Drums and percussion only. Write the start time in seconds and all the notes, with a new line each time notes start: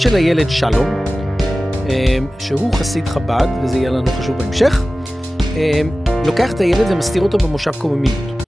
0.06 kick, snare, closed hi-hat
0.39 closed hi-hat, floor tom
0.73 kick, closed hi-hat
1.06 closed hi-hat, floor tom
1.40 kick, snare, closed hi-hat
1.73 closed hi-hat, floor tom
1.90 closed hi-hat, floor tom
2.07 kick, closed hi-hat
2.40 closed hi-hat
2.57 closed hi-hat
2.73 kick, snare, closed hi-hat
3.06 closed hi-hat, floor tom
3.40 kick, closed hi-hat
3.73 closed hi-hat, floor tom
4.06 kick, snare, closed hi-hat
4.40 closed hi-hat, floor tom
4.57 floor tom
4.73 kick, closed hi-hat
5.06 closed hi-hat
5.23 closed hi-hat
5.40 kick, snare, closed hi-hat
5.73 closed hi-hat, floor tom
6.06 kick, closed hi-hat
6.23 snare
6.39 closed hi-hat, floor tom
6.73 kick, snare, closed hi-hat
7.06 closed hi-hat, floor tom
7.40 kick, closed hi-hat
7.73 closed hi-hat
8.06 kick, snare, closed hi-hat
8.40 closed hi-hat, floor tom